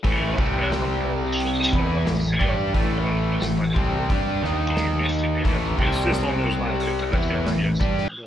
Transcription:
<<
  \new Staff \with { instrumentName = "Overdriven electric guitar" } { \clef bass \time 4/4 \key c \lydian \tempo 4 = 89 <a, e a>8 <c g c'>2 <e b e'>8 <a, e>8 <g d' g'>8 | <a, e a>4 <a, e>8 <c g c'>8 <g d' g'>8 <dis ais dis'>4. | <a, e a>8 <c g c'>2 <e b e'>8 <a, e>8 <g d' g'>8 | }
  \new Staff \with { instrumentName = "Overdriven electric guitar" } { \clef bass \time 4/4 \key c \lydian <a, e a>8 <c g c'>2 <e b e'>8 <a, e>8 <g d' g'>8 | <a, e a>4 <a, e>8 <c g c'>8 <g d' g'>8 <dis ais dis'>4. | <a, e a>8 <c g c'>2 <e b e'>8 <a, e>8 <g d' g'>8 | }
  \new Staff \with { instrumentName = "Fingered electric bass" } { \clef bass \time 4/4 \key c \lydian a,,8 c,2 e,8 a,,8 g,8 | a,,4 a,,8 c,8 g,8 dis,4. | a,,8 c,2 e,8 a,,8 g,8 | }
  \new DrumStaff \with { instrumentName = "Drums" } \drummode { \time 4/4 <hho bd>8 bd8 <hho sn>4 hho8 bd8 <hho sn>8 bd8 | <hho bd>4 <hho sn>8 bd8 <hho bd>8 sn8 <hho sn>4 | <hho bd>8 bd8 <hho sn>4 hho8 bd8 <hho sn>8 bd16 sn16 | }
>>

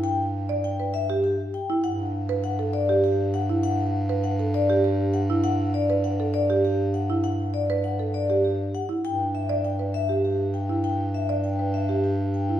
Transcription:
<<
  \new Staff \with { instrumentName = "Vibraphone" } { \time 3/4 \key e \minor \tempo 4 = 100 g''16 r8. g''16 r16 e''16 r16 g'16 r16 g''16 r16 | fis''16 r8. fis''16 r16 d''16 r16 g'16 r16 fis''16 r16 | fis''16 r8. fis''16 r16 d''16 r16 g'16 r16 fis''16 r16 | fis''16 r16 d''16 r16 fis''16 r16 d''16 r16 g'16 r16 fis''16 r16 |
fis''16 r16 d''16 r16 fis''16 r16 d''16 r16 g'16 r16 fis''16 r16 | g''16 r16 e''16 r16 g''16 r16 e''16 r16 g'16 r16 g''16 r16 | g''16 r16 e''16 r16 g''16 r16 e''16 r16 g'16 r16 g''16 r16 | }
  \new Staff \with { instrumentName = "Marimba" } { \time 3/4 \key e \minor r8. d''16 r16 b'16 r16 g'16 r8. e'16 | r8. b'16 r16 a'16 r16 g'16 r8. e'16 | r8. b'16 r16 a'16 r16 g'16 r8. e'16 | r8. b'16 r16 a'16 r16 g'16 r8. e'16 |
r8. b'16 r16 a'16 r16 g'16 r8. e'16 | r8. d''16 r16 b'16 r16 g'16 r8. e'16 | r8. d''16 r16 b'16 r16 g'16 r8. e'16 | }
  \new Staff \with { instrumentName = "Bass clarinet" } { \clef bass \time 3/4 \key e \minor g,2. | g,2.~ | g,2.~ | g,2.~ |
g,2. | g,2.~ | g,2. | }
>>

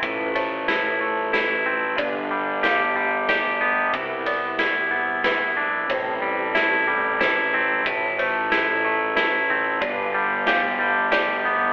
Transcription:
<<
  \new Staff \with { instrumentName = "Felt piano" } { \time 3/4 \key f \lydian \tempo 4 = 92 r8 c''4 r8 a'4 | d''4 f''4 d''4 | r8 d''4 r8 b'4 | c''4 e''4 c''4 |
r8 c''4 r8 a'4 | d''4 f''4 d''4 | }
  \new Staff \with { instrumentName = "Pedal steel guitar" } { \time 3/4 \key f \lydian << { <f e'>2. | <g d' b'>2. | <c b e'>2. | <g c'>2. |
<f e'>2. | <g d' b'>2. | } \\ { a2. | f'2. | r2. | a2.~ |
a2. | f'2. | } >> }
  \new Staff \with { instrumentName = "Clean electric guitar" } { \time 3/4 \key f \lydian a,8 a8 e'8 a8 e'8 c'8 | g,8 g8 g'8 g8 g'8 b8 | c8 b8 e'8 b8 e'8 d'8 | a,8 g8 e'8 g8 e'8 c'8 |
a,8 a8 e'8 a8 e'8 c'8 | g,8 g8 g'8 g8 g'8 b8 | }
  \new Staff \with { instrumentName = "Fingered electric bass" } { \clef bass \time 3/4 \key f \lydian a,,2. | g,,2. | c,2. | a,,2. |
a,,2. | g,,2. | }
  \new DrumStaff \with { instrumentName = "Drums" } \drummode { \time 3/4 <bd cymr>8 cymr8 <cymr sn>4 <cymr sn>4 | <bd cymr>4 <cymr sn>4 <cymr sn>4 | <bd cymr>8 cymr8 <cymr sn>4 <cymr sn>4 | <bd cymr>4 <cymr sn>4 <cymr sn>4 |
<bd cymr>8 cymr8 <cymr sn>4 <cymr sn>4 | <bd cymr>4 <cymr sn>4 <cymr sn>4 | }
>>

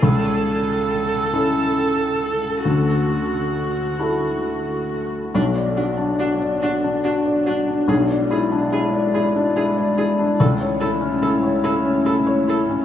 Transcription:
<<
  \new Staff \with { instrumentName = "Viola" } { \time 6/8 \key b \dorian \tempo 4. = 47 a'2. | fis'2~ fis'8. r16 | d'8 d'8 d'8 d'8 d'8 d'8 | gis'8 gis'8 gis'8 gis'8 gis'8 gis'8 |
a'8 a'8 a'8 a'8 a'8 a'8 | }
  \new Staff \with { instrumentName = "Felt piano" } { \time 6/8 \key b \dorian cis,4. <cis' e' a'>4. | d,4. <e' fis' a'>4. | b,,16 d''16 fis'16 d'16 fis'16 d''16 fis'16 d'16 fis'16 d''16 fis'16 d'16 | b,,16 d''16 e'16 d'16 e'16 d''16 e'16 d'16 e'16 d''16 e'16 d'16 |
cis,16 cis''16 e'16 cis'16 e'16 cis''16 e'16 cis'16 e'16 cis''16 e'16 cis'16 | }
  \new Staff \with { instrumentName = "Ambient pad" } { \time 6/8 \key b \dorian << { r2. | r2. | <fis d''>2. | <gis d''>2. |
<a cis''>2. | } \\ { r2. | r2. | d'2. | e'2.~ |
e'2. | } >> }
>>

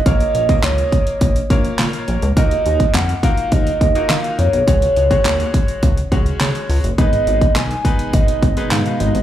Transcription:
<<
  \new Staff \with { instrumentName = "Soft synth lead" } { \time 4/4 \key gis \dorian \tempo 4 = 104 dis''4 cis''2 r4 | dis''4 fis''8 eis''8 dis''8 dis''8 eis''8 cis''8~ | cis''2~ cis''8 r4. | dis''4 gis''4 dis''4 eis''16 eis''16 dis''8 | }
  \new Staff \with { instrumentName = "Grand piano" } { \time 4/4 \key gis \dorian <ais cis' eis' ais' cis''>8. <ais cis' eis' ais' dis''>4. r16 <ais cis' eis' ais' cis''>4~ <ais cis' eis' ais' cis''>16 r16 | <ais dis' eis' fis' ais'>4~ <ais dis' eis' fis' ais'>16 r16 <ais dis' eis' fis' ais'>4 r16 <ais dis' eis' fis' ais'>4 r16 | <gis cis' fis' gis' cis''>8. <gis cis' fis' gis' cis''>4. r16 <gis cis' fis' gis' cis''>4~ <gis cis' fis' gis' cis''>16 r16 | <gis b dis' gis' b'>4~ <gis b dis' gis' b'>16 r16 <gis b dis' gis' b'>4 r16 <gis b dis' gis' b'>4 r16 | }
  \new Staff \with { instrumentName = "Ambient pad" } { \clef bass \time 4/4 \key gis \dorian r1 | r1 | r1 | <b, dis gis dis'>1 | }
  \new Staff \with { instrumentName = "Analog synth bass" } { \clef bass \time 4/4 \key gis \dorian ais,,8 ais,,8 cis,8 r8 ais,,8 ais,,8 ais,16 r16 ais,,16 cis,16 | dis,8 dis,8 eis,8 r8 dis,8 dis,8 dis16 r16 eis,16 b,,16 | cis,8 cis,8 dis,8 r8 cis,8 cis,8 cis16 r16 cis,16 fis,,16 | gis,,8 gis,,8 b,,8 r8 gis,,8 gis,,8 gis,16 r16 gis,,16 gis,,16 | }
  \new DrumStaff \with { instrumentName = "Drums" } \drummode { \time 4/4 <hh bd>16 hh16 hh16 <hh bd>16 <hc hh sn>16 hh16 <hh bd>16 hh16 <hh bd>16 hh16 <hh bd>16 hh16 <hc hh sn>16 hh16 hh16 hh16 | <hh bd>16 hh16 hh16 <hh bd>16 <hc hh sn>16 hh16 <hh bd>16 hh16 <hh bd>16 hh16 <hh bd>16 hh16 <hc hh sn>16 hh16 hh16 hh16 | <hh bd>16 hh16 hh16 <hh bd>16 <hc hh sn>16 hh16 <hh bd>16 hh16 <hh bd>16 hh16 <hh bd>16 hh16 <hc hh sn>16 hh16 hho16 hh16 | <hh bd>16 hh16 hh16 <hh bd>16 <hc hh sn>16 hh16 <hh bd>16 hh16 <hh bd>16 hh16 <hh bd>16 hh16 <hc hh sn>16 hh16 hh16 hh16 | }
>>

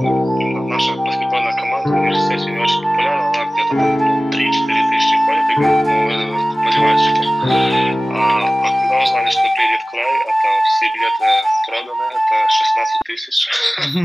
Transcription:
<<
  \new Staff \with { instrumentName = "Flute" } { \time 4/4 \key d \minor \tempo 4 = 129 g''8 a''8 r8 bes''8 g''2 | g''8 a''8 r8 bes''8 a''4. bes''8 | g''8 a''8 r8 bes''8 a''2 | g''8 a''8 r8 bes''8 a''4. bes''8 |
g''8 a''8 r8 bes''8 g''2 | g''8 a''8 r8 bes''8 a''4. bes''8 | g''8 a''8 r8 bes''8 a''2 | }
  \new Staff \with { instrumentName = "Grand piano" } { \time 4/4 \key d \minor <c g e' bes'>1 | <d g f' bes'>1 | <cis a e' a'>1 | <d a f' a'>2~ <d a f' a'>8 <d a f' a'>4. |
<c g e' bes'>1 | r1 | r1 | }
>>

